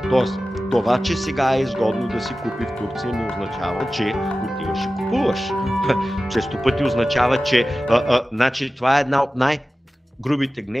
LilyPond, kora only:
<<
  \new Staff \with { instrumentName = "Kora" } { \time 12/8 \key d \minor \tempo 4. = 117 <a' d''>4 c''4. r8 d''4. d''4 d''8 | a'4 g'4. r8 a'4. a'4 a'8 | d''4 c''4. r8 d''4. d''4 d''8 | a'4 g'4. r8 a'4. a'4 a'8 | }
  \new Staff \with { instrumentName = "Kora" } { \clef bass \time 12/8 \key d \minor g,4 r8 g,4 g4 r8 g,4 g,4 | d4 r8 d4 d'4 r8 d4 d4 | g,4 r8 g,4 g4 r8 g,4 g,4 | d4 r8 d4 d'4 r8 d4 d4 | }
>>